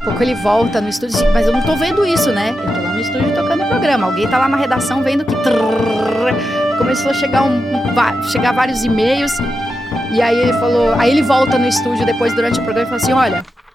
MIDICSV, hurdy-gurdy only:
0, 0, Header, 1, 2, 480
1, 0, Start_track
1, 0, Tempo, 517241
1, 97, Time_signature, 2, 2, 24, 8
1, 12441, End_track
2, 0, Start_track
2, 0, Title_t, "Hurdy-gurdy"
2, 0, Program_c, 0, 110
2, 0, Note_on_c, 0, 77, 72
2, 104, Note_off_c, 0, 77, 0
2, 104, Note_on_c, 0, 79, 79
2, 784, Note_off_c, 0, 79, 0
2, 1056, Note_on_c, 0, 74, 91
2, 1430, Note_off_c, 0, 74, 0
2, 1430, Note_on_c, 0, 79, 93
2, 1773, Note_on_c, 0, 76, 88
2, 1784, Note_off_c, 0, 79, 0
2, 2017, Note_off_c, 0, 76, 0
2, 2017, Note_on_c, 0, 74, 83
2, 2392, Note_off_c, 0, 74, 0
2, 2392, Note_on_c, 0, 76, 77
2, 2503, Note_off_c, 0, 76, 0
2, 2503, Note_on_c, 0, 77, 97
2, 2997, Note_off_c, 0, 77, 0
2, 2997, Note_on_c, 0, 74, 80
2, 3354, Note_off_c, 0, 74, 0
2, 3354, Note_on_c, 0, 79, 94
2, 3712, Note_off_c, 0, 79, 0
2, 3712, Note_on_c, 0, 76, 97
2, 3944, Note_off_c, 0, 76, 0
2, 3944, Note_on_c, 0, 77, 92
2, 4190, Note_off_c, 0, 77, 0
2, 4190, Note_on_c, 0, 76, 81
2, 4424, Note_off_c, 0, 76, 0
2, 4424, Note_on_c, 0, 74, 85
2, 4755, Note_off_c, 0, 74, 0
2, 4925, Note_on_c, 0, 74, 81
2, 5198, Note_off_c, 0, 74, 0
2, 5198, Note_on_c, 0, 81, 61
2, 5279, Note_off_c, 0, 81, 0
2, 5279, Note_on_c, 0, 79, 91
2, 5639, Note_off_c, 0, 79, 0
2, 5639, Note_on_c, 0, 76, 78
2, 5864, Note_on_c, 0, 74, 77
2, 5867, Note_off_c, 0, 76, 0
2, 6225, Note_off_c, 0, 74, 0
2, 6225, Note_on_c, 0, 76, 75
2, 6350, Note_off_c, 0, 76, 0
2, 6350, Note_on_c, 0, 77, 93
2, 6829, Note_off_c, 0, 77, 0
2, 6829, Note_on_c, 0, 74, 75
2, 7185, Note_off_c, 0, 74, 0
2, 7185, Note_on_c, 0, 79, 74
2, 7311, Note_off_c, 0, 79, 0
2, 7311, Note_on_c, 0, 77, 81
2, 7439, Note_off_c, 0, 77, 0
2, 7439, Note_on_c, 0, 76, 68
2, 7673, Note_off_c, 0, 76, 0
2, 7673, Note_on_c, 0, 77, 66
2, 7786, Note_off_c, 0, 77, 0
2, 7786, Note_on_c, 0, 79, 72
2, 8507, Note_off_c, 0, 79, 0
2, 8507, Note_on_c, 0, 77, 87
2, 8753, Note_off_c, 0, 77, 0
2, 8753, Note_on_c, 0, 79, 89
2, 9002, Note_off_c, 0, 79, 0
2, 9002, Note_on_c, 0, 81, 86
2, 9238, Note_off_c, 0, 81, 0
2, 9238, Note_on_c, 0, 79, 89
2, 9468, Note_off_c, 0, 79, 0
2, 9468, Note_on_c, 0, 77, 80
2, 9638, Note_off_c, 0, 77, 0
2, 9638, Note_on_c, 0, 77, 64
2, 9719, Note_off_c, 0, 77, 0
2, 9719, Note_on_c, 0, 76, 86
2, 9958, Note_off_c, 0, 76, 0
2, 9958, Note_on_c, 0, 74, 71
2, 10082, Note_off_c, 0, 74, 0
2, 10082, Note_on_c, 0, 76, 70
2, 10197, Note_off_c, 0, 76, 0
2, 10197, Note_on_c, 0, 77, 87
2, 10443, Note_off_c, 0, 77, 0
2, 10443, Note_on_c, 0, 77, 94
2, 10675, Note_off_c, 0, 77, 0
2, 10675, Note_on_c, 0, 79, 97
2, 10909, Note_off_c, 0, 79, 0
2, 10909, Note_on_c, 0, 81, 90
2, 11149, Note_off_c, 0, 81, 0
2, 11149, Note_on_c, 0, 79, 94
2, 11393, Note_off_c, 0, 79, 0
2, 11393, Note_on_c, 0, 77, 81
2, 11619, Note_on_c, 0, 76, 74
2, 11623, Note_off_c, 0, 77, 0
2, 11867, Note_off_c, 0, 76, 0
2, 11867, Note_on_c, 0, 76, 69
2, 11993, Note_off_c, 0, 76, 0
2, 11993, Note_on_c, 0, 77, 74
2, 12102, Note_off_c, 0, 77, 0
2, 12102, Note_on_c, 0, 79, 91
2, 12341, Note_off_c, 0, 79, 0
2, 12341, Note_on_c, 0, 77, 86
2, 12441, Note_off_c, 0, 77, 0
2, 12441, End_track
0, 0, End_of_file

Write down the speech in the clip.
pouco, ele volta no estúdio. Mas eu não tô vendo isso, né? Eu tô lá no estúdio tocando o programa. Alguém tá lá na redação vendo que. trrr, começou a chegar, um, um- chegar vários e-mails. E aí ele falou. Aí ele volta no estúdio depois, durante o programa, e fala assim: olha,